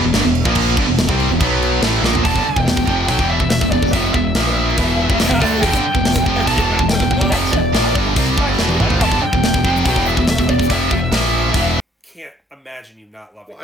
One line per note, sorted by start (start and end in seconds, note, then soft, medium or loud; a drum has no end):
0.03 0.13 E1 medium
0.03 0.14 E2 medium
0.03 0.14 B2 medium
0.14 0.24 G1 medium
0.14 0.24 G2 loud
0.14 0.24 D3 loud
0.14 snare loud
0.14 crash medium
0.25 0.44 E1 medium
0.25 0.42 E2 medium
0.25 0.42 B2 medium
0.35 crash medium
0.45 0.75 A#1 loud
0.45 0.76 A#2 medium
0.45 0.77 F3 loud
0.45 0.77 A#3 medium
0.45 kick loud
0.55 kick loud
0.55 crash medium
0.77 0.87 G1 medium
0.77 0.87 G2 medium
0.77 0.88 D3 loud
0.77 kick loud
0.77 crash medium
0.88 0.97 E1 medium
0.88 0.98 E2 medium
0.88 0.99 B2 medium
0.98 1.08 E1 medium
0.98 1.09 E2 medium
0.98 1.09 B2 medium
0.98 snare loud
0.98 crash medium
1.09 1.29 C2 medium
1.09 1.29 C3 medium
1.09 1.30 G3 medium
1.09 1.30 C4 medium
1.09 kick loud
1.20 crash medium
1.29 1.39 E1 medium
1.29 1.41 E2 medium
1.29 1.40 B2 medium
1.41 1.80 B1 medium
1.41 1.82 B2 medium
1.41 1.83 F#3 loud
1.41 1.83 B3 loud
1.41 kick loud
1.41 crash medium
1.62 crash medium
1.82 2.01 A1 medium
1.82 2.03 A2 loud
1.82 2.04 E3 loud
1.82 2.04 A3 medium
1.82 snare loud
1.82 crash medium
2.02 2.23 A#1 loud
2.02 2.24 A#2 medium
2.02 2.25 F3 medium
2.02 2.25 A#3 loud
2.02 snare medium
2.15 floor tom loud
2.24 2.35 E1 medium
2.24 2.35 E2 medium
2.24 2.35 B2 loud
2.24 2.44 A5 loud
2.24 kick loud
2.24 open hi-hat medium
2.36 2.44 G1 medium
2.36 2.46 G2 medium
2.36 2.46 D3 medium
2.36 kick medium
2.45 3.06 G5 loud
2.45 muted distorted electric guitar stroke medium
2.56 2.66 E1 medium
2.56 2.68 E2 medium
2.56 2.68 B2 medium
2.56 kick medium
2.67 2.76 E1 medium
2.67 2.78 E2 medium
2.67 2.78 B2 medium
2.67 snare loud
2.67 open hi-hat medium
2.77 2.86 E1 medium
2.77 2.88 E2 medium
2.77 2.89 B2 medium
2.77 kick loud
2.87 3.07 F1 medium
2.87 3.09 F2 medium
2.87 3.09 C3 medium
2.87 3.10 F3 medium
2.87 kick medium
3.08 3.19 B1 medium
3.08 3.19 B2 medium
3.08 3.20 F#3 loud
3.08 3.30 G5 medium
3.08 kick medium
3.08 open hi-hat medium
3.19 3.39 E1 medium
3.19 3.41 E2 medium
3.19 3.41 B2 loud
3.19 3.42 E3 loud
3.19 kick medium
3.29 3.49 E5 medium
3.40 3.60 E1 medium
3.40 3.59 E2 medium
3.40 3.59 B2 medium
3.40 kick medium
3.50 3.70 E5 medium
3.50 snare loud
3.50 open hi-hat medium
3.61 3.72 E1 medium
3.61 3.72 E2 medium
3.61 3.73 B2 medium
3.61 kick medium
3.71 3.81 E1 medium
3.71 3.82 E2 medium
3.71 3.83 B2 medium
3.71 3.92 D5 medium
3.71 kick medium
3.82 3.92 E1 medium
3.82 3.94 E2 medium
3.82 3.94 B2 medium
3.82 kick medium
3.92 4.13 F1 medium
3.92 4.15 F2 loud
3.92 4.15 C3 medium
3.92 4.15 F3 loud
3.92 4.12 E5 medium
3.92 kick loud
3.92 open hi-hat medium
4.14 4.34 E1 medium
4.14 4.33 E2 medium
4.14 4.33 B2 medium
4.14 5.37 E5 medium
4.14 kick medium
4.35 4.75 A#1 medium
4.35 4.78 A#2 medium
4.35 4.78 F3 medium
4.35 4.78 A#3 medium
4.35 snare loud
4.35 open hi-hat medium
4.78 5.08 E1 loud
4.78 5.09 E2 medium
4.78 5.10 B2 loud
4.78 5.10 E3 loud
4.78 kick medium
4.78 open hi-hat medium
5.09 5.19 F1 loud
5.09 5.20 F2 medium
5.09 5.21 C3 loud
5.09 kick loud
5.20 5.30 E1 medium
5.20 5.30 E2 medium
5.20 5.31 B2 loud
5.20 snare loud
5.20 open hi-hat medium
5.31 5.41 E1 medium
5.31 5.42 E2 medium
5.31 5.40 B2 medium
5.31 kick medium
5.40 5.61 D2 loud
5.40 5.62 D3 medium
5.40 5.62 A3 loud
5.40 5.63 D4 loud
5.40 kick medium
5.61 5.73 E1 loud
5.61 5.73 E2 loud
5.61 5.73 B2 loud
5.61 6.23 G5 medium
5.61 kick loud
5.61 open hi-hat medium
5.73 5.82 G1 medium
5.73 5.84 G2 medium
5.73 5.85 D3 medium
5.73 kick medium
5.85 muted distorted electric guitar stroke medium
5.95 6.03 E1 medium
5.95 6.06 E2 medium
5.95 6.06 B2 medium
5.95 kick loud
6.04 6.14 E1 medium
6.04 6.17 E2 medium
6.04 6.17 B2 medium
6.04 snare loud
6.04 open hi-hat medium
6.16 6.25 E1 medium
6.16 6.27 E2 medium
6.16 6.27 B2 medium
6.16 kick loud
6.24 6.46 F1 medium
6.24 6.47 F2 medium
6.24 6.45 G5 medium
6.24 kick medium
6.28 6.48 C3 medium
6.28 6.48 F3 medium
6.46 6.57 B1 medium
6.46 6.58 B2 loud
6.46 6.59 F#3 loud
6.46 6.89 A5 medium
6.46 kick loud
6.46 open hi-hat medium
6.58 6.78 E1 loud
6.58 6.79 E2 medium
6.58 6.80 B2 medium
6.58 6.80 E3 loud
6.58 kick medium
6.79 6.99 E1 medium
6.79 6.97 E2 medium
6.79 6.97 B2 medium
6.79 kick medium
6.89 7.10 G5 medium
6.89 snare loud
6.89 open hi-hat medium
7.00 7.10 E1 medium
7.00 7.12 E2 medium
7.00 7.12 B2 medium
7.00 kick medium
7.11 7.20 E1 medium
7.11 7.21 E2 medium
7.11 7.21 B2 medium
7.11 7.33 G5 medium
7.11 kick medium
7.21 7.31 E1 medium
7.21 7.31 E2 medium
7.21 7.32 B2 medium
7.21 kick medium
7.31 7.52 F1 medium
7.31 7.52 F2 medium
7.31 7.53 C3 medium
7.31 7.53 F3 loud
7.31 7.37 E5 medium
7.31 kick loud
7.31 open hi-hat medium
7.52 7.73 E1 medium
7.52 7.71 E2 medium
7.52 7.71 B2 medium
7.52 7.92 D5 medium
7.52 kick loud
7.74 7.94 A#1 medium
7.74 7.95 A#2 medium
7.74 7.95 F3 medium
7.74 7.95 A#3 medium
7.74 snare loud
7.74 open hi-hat medium
7.94 8.15 G1 medium
7.94 8.15 G2 medium
7.94 8.16 D3 medium
7.94 8.16 G3 loud
7.94 kick loud
8.16 8.36 C2 medium
8.16 8.37 C3 loud
8.16 8.37 G3 medium
8.16 8.38 C4 loud
8.16 kick loud
8.16 open hi-hat medium
8.37 8.57 G1 medium
8.37 8.58 G2 medium
8.37 8.58 D3 medium
8.37 8.59 G3 medium
8.37 kick loud
8.59 8.78 E1 medium
8.59 8.79 E2 medium
8.59 8.79 B2 medium
8.59 8.80 E3 loud
8.59 snare medium
8.69 high tom medium
8.80 8.99 A1 loud
8.80 9.00 A2 medium
8.80 9.01 E3 medium
8.80 9.01 A3 loud
8.80 mid tom medium
8.90 floor tom medium
9.00 9.11 E1 medium
9.00 9.10 E2 loud
9.00 9.11 B2 loud
9.00 9.22 A5 loud
9.00 kick loud
9.00 open hi-hat medium
9.11 9.21 G1 loud
9.11 9.21 G2 medium
9.11 9.22 D3 medium
9.11 kick medium
9.22 9.81 G5 loud
9.22 muted distorted electric guitar stroke medium
9.33 9.41 E1 medium
9.33 9.43 E2 medium
9.33 9.43 B2 medium
9.33 kick medium
9.42 9.52 E1 medium
9.42 9.54 E2 medium
9.42 9.54 B2 medium
9.42 snare loud
9.42 open hi-hat medium
9.54 9.64 E1 medium
9.54 9.64 E2 medium
9.54 9.65 B2 medium
9.54 kick loud
9.65 9.84 F1 medium
9.65 9.85 F2 medium
9.65 9.85 C3 medium
9.65 9.85 F3 medium
9.65 kick medium
9.85 9.95 B1 medium
9.85 9.95 B2 medium
9.85 9.96 F#3 loud
9.85 10.05 G5 loud
9.85 kick loud
9.85 open hi-hat medium
9.96 10.15 E1 loud
9.96 10.16 E2 medium
9.96 10.17 B2 loud
9.96 10.17 E3 loud
9.96 kick medium
10.06 10.28 E5 medium
10.17 10.37 E1 medium
10.17 10.34 E2 medium
10.17 10.34 B2 medium
10.17 kick medium
10.27 10.49 E5 medium
10.27 snare loud
10.27 open hi-hat medium
10.38 10.48 E1 medium
10.38 10.48 E2 medium
10.38 10.49 B2 medium
10.38 kick medium
10.49 10.58 E1 medium
10.49 10.59 E2 medium
10.49 10.60 B2 medium
10.49 10.70 D5 medium
10.49 kick medium
10.59 10.69 E1 medium
10.59 10.70 E2 medium
10.59 10.70 B2 medium
10.59 kick medium
10.70 10.89 F1 loud
10.70 10.91 F2 loud
10.70 10.91 C3 loud
10.70 10.91 F3 loud
10.70 10.90 E5 medium
10.70 kick loud
10.70 open hi-hat medium
10.91 11.10 E1 medium
10.91 11.08 E2 medium
10.91 11.08 B2 medium
10.91 11.80 E5 loud
10.91 kick medium
11.12 11.51 A#1 medium
11.12 11.54 A#2 medium
11.12 11.54 F3 medium
11.12 11.54 A#3 medium
11.12 snare loud
11.12 open hi-hat medium
11.54 11.80 E1 medium
11.54 11.80 E2 medium
11.54 11.80 B2 loud
11.54 11.80 E3 loud
11.54 kick loud
11.54 open hi-hat medium